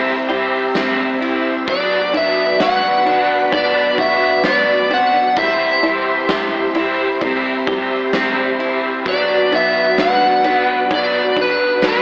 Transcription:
Already playing: fm bass C2, overdriven electric guitar C3 G3 C4 E4, clean electric guitar E3 C4 E4 G4, string machine G4 C5 E5 C6
0.29 fm bass C2, clean electric guitar G4, ride
0.74 fm bass C2, overdriven electric guitar C3 G3 C4, clean electric guitar C4, snare, ride, tambourine
0.79 overdriven electric guitar E4
1.21 fm bass A1, clean electric guitar E4, ride
1.67 fm bass B1, overdriven electric guitar B2 F#3 B3 D4, clean electric guitar F#3, string machine F#4 B4 D5 B5, electric slide guitar D5, kick, ride
2.14 fm bass B1, clean electric guitar D4, electric slide guitar E5, ride
2.60 fm bass B1, clean electric guitar F#4, electric slide guitar F#5, snare, ride, tambourine
3.06 fm bass B1, overdriven electric guitar B3 D4, clean electric guitar D4, ride
3.11 overdriven electric guitar F#3
3.50 fm bass B1, overdriven electric guitar B2 F#3, clean electric guitar B3, kick, ride
3.55 overdriven electric guitar B3 D4, electric slide guitar D5
3.98 fm bass B1, clean electric guitar F#4, electric slide guitar E5, kick, ride
4.44 fm bass B1, clean electric guitar B3, electric slide guitar D5, snare, ride, tambourine
4.90 fm bass B1, clean electric guitar C4, electric slide guitar F#5, ride
5.13 clean electric guitar D4
5.36 fm bass C2, overdriven electric guitar C3 G3 C4 E4, clean electric guitar E3, string machine G4 C5 E5 C6, electric slide guitar E5, kick, ride
5.83 fm bass C2, clean electric guitar E4, ride
6.29 fm bass C2, clean electric guitar G4, snare, ride, tambourine
6.75 fm bass C2, overdriven electric guitar C4 E4, clean electric guitar E4, ride
6.79 overdriven electric guitar G3
7.21 fm bass C2, overdriven electric guitar C3 G3 C4 E4, clean electric guitar C4, kick, ride
7.67 fm bass C2, clean electric guitar G4, kick, ride
8.12 fm bass C2, overdriven electric guitar C3 G3 C4, clean electric guitar C4, snare, ride, tambourine
8.17 overdriven electric guitar E4
8.59 fm bass A1, clean electric guitar E4, ride
9.04 fm bass B1, overdriven electric guitar B2 F#3 B3 D4, clean electric guitar F#3, string machine F#4 B4 D5 B5, kick, ride
9.09 electric slide guitar D5
9.52 fm bass B1, clean electric guitar B3, electric slide guitar E5, ride
9.98 fm bass B1, clean electric guitar D4, electric slide guitar F#5, snare, ride, tambourine
10.44 fm bass B1, clean electric guitar B3, overdriven electric guitar B3 D4, ride
10.49 overdriven electric guitar F#3
10.91 fm bass B1, overdriven electric guitar B2 F#3 B3 D4, clean electric guitar F#3, kick, ride
10.95 electric slide guitar D5
11.37 fm bass B1, clean electric guitar D4, kick, ride
11.41 electric slide guitar B4
11.82 fm bass B1, overdriven electric guitar B2 F#3 B3, clean electric guitar F#3, snare, ride, tambourine
11.87 overdriven electric guitar D4, electric slide guitar B4

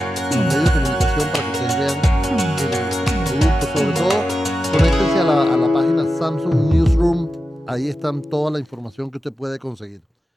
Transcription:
Already playing: twelve-string acoustic guitar F#2 F#3 A#3 C#4, synth texture F#6
0.16 twelve-string acoustic guitar A#4, open hi-hat, shaker
0.31 twelve-string acoustic guitar F#3, mid tom, shaker
0.50 twelve-string acoustic guitar C#4, open hi-hat, shaker
0.66 twelve-string acoustic guitar F#2, kick, shaker
0.85 twelve-string acoustic guitar C#4, open hi-hat, shaker
1.00 twelve-string acoustic guitar F#3, kick, shaker
1.20 twelve-string acoustic guitar A#3, open hi-hat, shaker
1.34 twelve-string acoustic guitar F#2, finger snap, shaker
1.54 twelve-string acoustic guitar A#4, open hi-hat, shaker
1.69 twelve-string acoustic guitar F#3, shaker
1.88 twelve-string acoustic guitar C#4, open hi-hat, shaker
2.03 twelve-string acoustic guitar F#2, kick, shaker
2.23 twelve-string acoustic guitar C#4, open hi-hat, shaker
2.31 mid tom
2.38 twelve-string acoustic guitar F#3, shaker
2.57 twelve-string acoustic guitar A#3, open hi-hat, shaker
2.72 twelve-string acoustic guitar F#2, shaker
2.91 twelve-string acoustic guitar A#4, open hi-hat, shaker
3.06 twelve-string acoustic guitar F#3, finger snap, kick, mid tom, shaker
3.26 twelve-string acoustic guitar C#4, open hi-hat, shaker
3.41 twelve-string acoustic guitar F#2, kick, shaker
3.61 twelve-string acoustic guitar C#4, open hi-hat, shaker
3.76 twelve-string acoustic guitar F#3, mid tom, shaker
3.96 twelve-string acoustic guitar A#3, open hi-hat, shaker
4.10 twelve-string acoustic guitar F#2, finger snap, shaker
4.29 twelve-string acoustic guitar A#4, open hi-hat, shaker
4.45 twelve-string acoustic guitar F#3, shaker
4.64 twelve-string acoustic guitar C#4, open hi-hat, shaker
4.73 twelve-string acoustic guitar C#3
4.79 twelve-string acoustic guitar E3, kick
4.84 twelve-string acoustic guitar C#4
4.88 twelve-string acoustic guitar E4
4.92 twelve-string acoustic guitar G#4
6.52 mid tom
6.71 floor tom
6.86 kick

